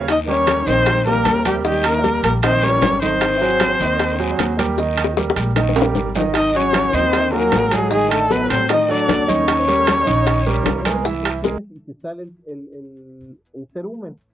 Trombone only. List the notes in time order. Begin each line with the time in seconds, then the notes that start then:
0.10 D#4
0.30 C#4
0.69 C4
1.08 A#3
1.46 G3
1.66 G3
1.86 A#3
2.25 A#3
2.43 C4
2.64 C#4
3.03 C4
6.36 D#4
6.55 C#4
6.95 C4
7.34 A#3
7.73 G#3
7.93 G#3
8.12 A3
8.32 B3
8.51 C4
8.71 D#4
8.90 D4
9.29 C#4